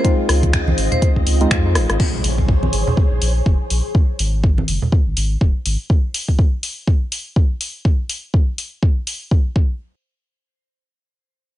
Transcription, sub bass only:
0.29 0.74 C#2 loud
0.78 0.89 G#1 loud
1.16 1.24 C#2 medium
1.26 1.46 C#2 loud
1.51 1.77 F2 loud
1.75 1.86 G#1 medium
1.90 1.97 G#1 loud
2.24 2.69 A#1 medium
2.73 2.84 G#1 loud
3.11 3.19 A#1 medium
3.22 3.41 A#1 loud
3.46 3.57 F1 medium
3.70 3.81 A#1 medium
4.19 4.64 G#1 medium
4.68 4.79 F#1 loud
5.07 5.14 G#1 medium
5.17 5.36 G#1 medium
5.41 5.52 D#1 medium
5.66 5.76 G#1 loud

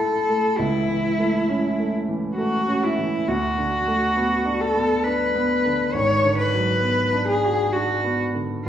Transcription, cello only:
0.00 0.59 A4 medium
0.57 1.93 E4 medium
2.36 2.85 F#4 medium
2.83 3.29 E4 medium
3.28 4.62 F#4 medium
4.61 5.06 A4 medium
5.04 5.95 B4 medium
5.93 6.38 C#5 medium
6.38 7.27 B4 medium
7.28 7.74 G#4 medium
7.73 8.19 F#4 medium

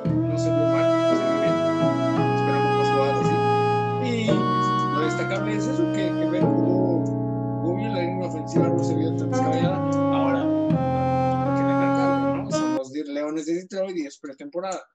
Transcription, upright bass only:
0.05 1.41 E1 medium
1.46 1.78 G#1 medium
1.80 2.13 B1 medium
2.16 3.18 B1 medium
3.21 4.24 A#1 medium
4.28 6.37 C2 medium
6.41 8.51 B1 medium
8.56 9.59 A#1 medium
9.62 10.66 G#1 medium
10.70 12.45 F1 medium
12.50 muted upright bass stroke soft

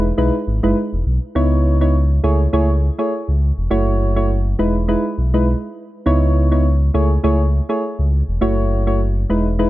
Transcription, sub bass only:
0.00 0.12 E1 loud
0.18 0.31 B1 loud
0.47 0.60 G#1 medium
0.63 0.74 F#1 medium
0.93 1.04 E1 medium
1.06 1.19 B1 medium
1.35 2.20 C#2 loud
2.24 2.48 C#2 loud
2.53 2.90 C#2 medium
3.28 3.52 C#2 medium
3.58 3.68 E1 medium
3.71 4.55 F#1 loud
4.59 4.96 E1 medium
5.18 5.55 B1 medium
6.06 6.90 C#2 loud
6.94 7.18 C#2 loud
7.24 7.61 C#2 loud
7.99 8.23 C#2 medium
8.28 8.39 E1 medium
8.41 9.26 F#1 loud
9.30 9.67 E1 medium

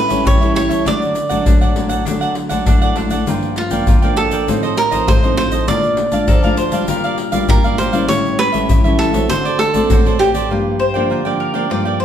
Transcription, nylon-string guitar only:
0.00 0.23 A2 medium
0.10 0.36 G3 medium
0.10 0.36 C#4 medium
0.10 0.36 E4 medium
0.27 0.84 E3 medium
0.43 0.82 G3 medium
0.43 0.83 C#4 medium
0.43 0.83 E4 medium
0.87 1.44 D3 medium
0.87 1.15 F#3 medium
0.87 1.15 A3 medium
0.87 1.15 D4 medium
1.31 1.72 F#3 medium
1.31 1.72 A3 medium
1.31 1.72 D4 medium
1.47 2.04 A2 medium
1.76 2.02 F#3 medium
1.76 2.02 A3 medium
1.76 2.02 D4 medium
2.07 2.64 D3 medium
2.07 2.47 F#3 medium
2.07 2.48 A3 medium
2.07 2.48 D4 medium
2.52 2.92 F#3 medium
2.52 2.92 A3 medium
2.52 2.93 D4 medium
2.68 3.25 A2 medium
2.97 3.15 F#3 medium
2.97 3.15 A3 medium
2.97 3.15 D4 medium
3.28 3.85 G2 medium
3.28 3.68 F3 medium
3.28 3.68 A#3 medium
3.28 3.68 D4 medium
3.72 3.97 F3 medium
3.72 3.98 A#3 medium
3.72 3.98 D4 medium
3.88 4.45 D3 medium
4.04 4.44 F3 medium
4.04 4.44 A#3 medium
4.04 4.44 D4 medium
4.48 5.05 A2 medium
4.48 4.76 F3 medium
4.48 4.76 C4 medium
4.48 4.77 D#4 medium
4.92 5.18 F3 medium
4.92 5.18 C4 medium
4.92 5.18 D#4 medium
5.08 5.65 A2 medium
5.24 5.64 F3 medium
5.24 5.64 C4 medium
5.24 5.64 D#4 medium
5.69 6.26 A#2 medium
5.69 5.97 A3 medium
5.69 5.97 D4 soft
5.69 5.97 F4 medium
6.12 6.38 A3 medium
6.12 6.39 D4 medium
6.12 6.39 F4 medium
6.29 6.86 F3 medium
6.44 6.69 A3 medium
6.44 6.70 D4 medium
6.44 6.70 F4 medium
6.73 7.29 G3 medium
6.73 7.29 D4 medium
6.73 7.29 F4 medium
6.89 7.46 A#2 medium
7.33 7.59 G3 medium
7.33 7.59 D4 medium
7.33 7.59 F4 medium
7.49 8.06 A#2 medium
7.65 7.90 G3 medium
7.65 7.90 D4 medium
7.65 7.90 F4 medium
7.93 8.49 G3 medium
7.93 8.49 C#4 medium
7.93 8.49 E4 medium
8.09 8.67 A2 medium
8.54 8.80 G3 medium
8.54 8.80 C#4 medium
8.54 8.80 E4 medium
8.70 9.27 E3 medium
8.85 9.10 G3 medium
8.85 9.10 C#4 medium
8.85 9.11 E4 medium
9.14 9.70 A3 medium
9.14 9.70 C4 medium
9.14 9.70 F#4 medium
9.30 9.88 D3 medium
9.75 10.00 A3 medium
9.75 10.00 C4 medium
9.75 10.01 F#4 medium
9.90 10.48 A2 medium
10.05 10.46 A3 medium
10.05 10.46 C4 medium
10.05 10.46 F#4 medium
10.50 11.08 G2 medium
10.50 10.79 F3 soft
10.50 10.79 A#3 medium
10.50 10.79 D4 medium
10.95 11.21 F3 medium
10.95 11.21 A#3 medium
10.95 11.21 D4 medium
11.11 11.68 D3 medium
11.26 11.51 F3 medium
11.26 11.51 A#3 medium
11.26 11.52 D4 medium
11.54 11.66 F3 medium
11.54 11.66 A#3 medium
11.54 11.66 D4 medium
11.71 12.04 G2 medium
11.71 12.04 F3 medium
11.71 12.04 A#3 medium
11.71 12.04 D4 medium

